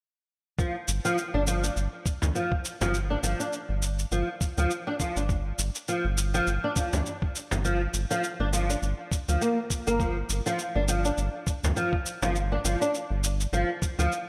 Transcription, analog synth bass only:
0.88 0.99 G1 medium
1.34 1.70 G1 medium
1.76 1.88 G1 medium
2.22 2.31 D2 medium
2.81 3.17 G1 medium
3.23 3.35 G1 medium
3.69 4.05 G1 medium
4.11 4.23 G1 medium
4.57 4.66 D2 medium
5.16 5.52 G1 medium
5.59 5.70 G1 medium
6.05 6.40 G1 medium
6.47 6.58 G1 medium
6.93 7.02 D2 medium
7.52 7.87 G1 medium
7.94 8.05 G1 medium
8.40 8.76 G1 medium
8.82 8.94 G1 medium
9.28 9.37 D2 medium
9.87 10.23 G1 medium
10.29 10.41 G1 medium
10.75 11.11 G1 medium
11.18 11.29 G1 medium
11.63 11.72 D2 medium
12.22 12.58 G1 medium
12.64 12.76 G1 medium
13.10 13.46 G1 medium
13.53 13.64 G1 medium
13.99 14.07 D2 medium

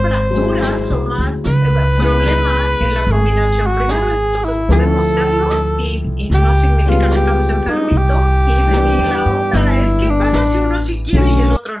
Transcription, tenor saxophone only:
0.00 1.15 C5 medium
1.47 3.13 B4 medium
3.11 3.68 G#4 medium
3.67 3.93 F#4 medium
3.91 4.46 G#4 medium
4.45 4.70 E4 medium
4.72 6.01 A4 medium
6.34 6.91 G4 medium
6.89 7.13 F4 medium
7.16 7.71 G4 medium
7.70 7.99 D#4 medium
7.97 9.58 G4 medium
9.56 10.12 E4 medium
10.10 10.88 D4 medium
11.18 11.57 C#4 medium

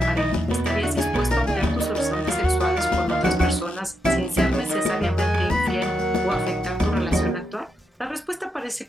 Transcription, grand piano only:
0.00 0.12 E3 medium
0.00 0.12 D#4 medium
0.00 0.12 E4 medium
0.18 0.45 E3 medium
0.18 0.44 D#4 medium
0.18 0.45 E4 medium
0.50 0.77 B2 medium
0.50 0.77 B3 medium
0.50 0.77 B4 medium
0.83 1.09 D3 medium
0.83 1.10 D4 medium
0.83 1.10 E4 medium
1.15 1.28 B2 medium
1.15 1.28 B3 medium
1.15 1.28 B4 medium
1.31 1.44 D3 medium
1.31 1.44 D4 medium
1.31 1.44 E4 medium
1.48 1.74 D3 medium
1.48 1.74 D4 medium
1.48 1.74 E4 medium
1.80 1.93 D#3 medium
1.80 1.93 D#4 medium
1.80 1.93 D#5 medium
1.97 2.23 D#3 medium
1.97 2.23 D#4 medium
1.97 2.23 D#5 medium
2.29 2.42 F#3 medium
2.29 2.42 F#4 medium
2.29 2.42 A#4 medium
2.45 2.71 F#3 medium
2.45 2.71 F#4 medium
2.45 2.71 A#4 medium
2.77 3.03 F#3 medium
2.77 3.03 D#4 medium
2.77 3.04 A#4 medium
3.09 3.22 D#3 medium
3.09 3.22 D#4 medium
3.09 3.23 D#5 medium
3.25 3.35 C#4 medium
3.25 3.35 D#4 medium
3.25 3.35 F#4 medium
3.40 3.51 C#4 loud
3.40 3.51 D#4 medium
3.40 3.51 F#4 loud
4.05 4.16 C4 medium
4.05 4.16 E4 medium
4.05 4.16 G4 medium
4.37 4.48 C4 loud
4.37 4.48 E4 medium
4.37 4.48 G4 medium
4.54 4.80 D#3 medium
4.54 4.81 D#4 medium
4.86 4.99 G#3 medium
4.86 4.99 G#4 medium
5.02 5.29 D#3 medium
5.02 5.29 D#4 medium
5.34 5.48 G#3 medium
5.34 5.48 G#4 medium
5.51 5.64 D#4 medium
5.51 5.64 D#5 medium
5.67 5.80 A#3 medium
5.67 5.81 A#4 medium
5.83 5.96 D#3 medium
5.83 5.97 D#4 medium
5.99 6.25 A#3 medium
5.99 6.26 A#4 medium
6.30 6.57 D#3 medium
6.30 6.58 D#4 medium
6.64 6.77 F#3 medium
6.64 6.77 F#4 medium
6.80 7.06 D#3 medium
6.80 7.07 D#4 medium
7.11 7.27 D#3 medium
7.11 7.27 A#3 medium
7.11 7.27 C#4 medium
7.11 7.27 D#4 medium
7.11 7.27 F4 medium
7.11 7.27 F#4 medium

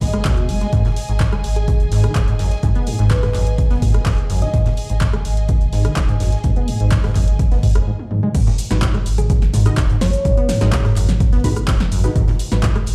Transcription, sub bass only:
0.00 0.18 G#1 medium
0.25 0.40 D#2 medium
0.49 0.64 F#1 loud
0.73 0.80 G#1 loud
1.09 1.37 G#1 medium
1.44 1.72 G#1 medium
1.80 2.08 G#1 medium
2.16 2.30 D#1 medium
2.39 2.54 G#1 loud
2.63 2.71 G#1 loud
2.99 3.27 G#1 medium
3.35 3.63 G#1 medium
3.71 3.99 G#1 medium
4.06 4.21 D#1 medium
4.30 4.44 G#1 loud
4.54 4.61 G#1 medium
4.90 5.18 G#1 medium
5.25 5.53 G#1 medium
5.61 5.89 G#1 medium
5.97 6.11 D#1 medium
6.20 6.35 G#1 loud
6.44 6.52 G#1 loud
6.80 7.08 G#1 medium
7.16 7.44 G#1 medium
7.52 7.80 G#1 medium
8.35 8.42 G#1 loud
8.71 8.99 G#1 medium
9.06 9.34 G#1 medium
9.42 9.70 G#1 medium
9.77 9.92 D#1 medium
10.01 10.16 G#1 loud
10.25 10.33 G#1 loud
10.61 10.89 G#1 medium
10.97 11.25 G#1 medium
11.33 11.61 G#1 medium
11.68 11.83 D#1 medium
11.92 12.06 G#1 loud
12.16 12.23 G#1 medium
12.52 12.80 G#1 medium
12.87 12.94 G#1 medium

